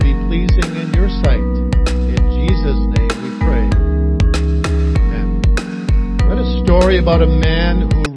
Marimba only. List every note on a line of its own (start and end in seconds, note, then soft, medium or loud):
0.01 0.23 F#3 medium
0.01 0.23 A#3 medium
0.01 0.23 C#4 medium
0.01 0.23 A#4 loud
0.49 0.69 F#3 medium
0.49 0.69 A#3 medium
0.49 0.69 C#4 medium
0.49 0.69 A#4 medium
0.93 1.16 F#3 medium
0.93 1.16 A#3 medium
0.93 1.16 C#4 medium
0.93 1.16 A#4 medium
1.24 1.69 F#3 medium
1.24 1.69 B3 medium
1.24 1.69 D#4 medium
1.24 1.69 B4 medium
1.73 1.92 F#3 medium
1.73 1.93 B3 medium
1.73 1.93 D#4 medium
1.73 1.93 B4 medium
2.17 2.39 F#3 medium
2.17 2.40 B3 medium
2.17 2.40 D#4 medium
2.17 2.40 B4 medium
2.48 2.70 G#3 medium
2.48 2.70 B3 medium
2.48 2.70 D#4 medium
2.48 2.70 A#4 medium
2.96 3.16 G#3 medium
2.96 3.16 B3 medium
2.96 3.16 D#4 medium
2.96 3.16 A#4 medium
3.41 3.63 G#3 medium
3.41 3.63 B3 medium
3.41 3.63 D#4 medium
3.41 3.63 A#4 medium
3.72 4.16 E3 medium
3.72 4.16 C#4 medium
3.72 4.16 D#4 medium
3.72 4.16 G#4 medium
4.20 4.40 E3 medium
4.20 4.40 C#4 medium
4.20 4.40 D#4 medium
4.20 4.40 G#4 medium
4.65 4.87 E3 medium
4.65 4.87 C#4 medium
4.65 4.87 D#4 medium
4.65 4.87 G#4 medium
4.95 5.18 F#3 medium
4.95 5.18 A#3 medium
4.95 5.18 C#4 medium
4.95 5.18 A#4 loud
5.44 5.63 F#3 medium
5.44 5.64 A#3 medium
5.44 5.64 C#4 medium
5.44 5.64 A#4 medium
5.88 6.10 F#3 medium
5.88 6.11 A#3 medium
5.88 6.11 C#4 medium
5.88 6.11 A#4 medium
6.19 6.63 F#3 medium
6.19 6.63 B3 medium
6.19 6.64 D#4 medium
6.19 6.64 B4 medium
6.67 6.87 F#3 medium
6.67 6.87 B3 medium
6.67 6.87 D#4 medium
6.67 6.88 B4 medium
7.12 7.34 F#3 medium
7.12 7.34 B3 medium
7.12 7.34 D#4 medium
7.12 7.34 B4 medium
7.43 7.65 G#3 medium
7.43 7.65 B3 medium
7.43 7.65 D#4 medium
7.43 7.65 A#4 loud
7.91 8.06 G#3 medium
7.91 8.06 B3 medium
7.91 8.06 D#4 medium
7.91 8.06 A#4 medium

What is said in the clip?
be pleasing in your sight. In Jesus' name we pray. Amen. I read a story about a man who